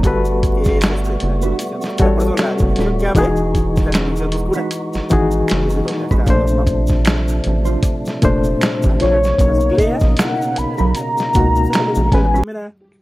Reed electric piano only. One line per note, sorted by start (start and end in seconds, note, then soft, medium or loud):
0.05 1.26 G3 medium
0.05 1.26 F#4 medium
0.05 1.26 A4 medium
0.05 1.27 B4 medium
2.00 2.91 G3 medium
2.00 2.92 F#4 medium
2.00 2.92 A4 medium
2.00 2.93 C#5 medium
3.15 4.37 E3 medium
3.15 4.37 D#4 medium
3.15 4.38 F#4 medium
3.15 4.38 G#4 loud
5.10 6.03 E3 medium
5.10 6.03 D#4 medium
5.10 6.03 F#4 medium
5.10 6.04 G#4 medium
6.27 7.49 A#2 medium
6.27 7.49 A3 medium
6.27 7.49 D4 medium
6.27 7.50 C5 medium
8.22 9.14 A#2 medium
8.22 9.15 A3 medium
8.22 9.15 D4 medium
8.22 9.16 C5 medium
9.38 10.60 B2 medium
9.38 10.61 A#3 medium
9.38 9.47 C#4 medium
9.38 10.61 C#5 medium
9.47 10.64 D#4 medium
11.34 11.96 B2 medium
11.34 11.97 A#3 medium
11.34 11.97 D#4 medium
11.34 11.97 F#4 medium
12.12 12.44 A2 medium
12.12 12.44 G#3 medium
12.12 12.44 C#4 medium
12.12 12.44 B4 medium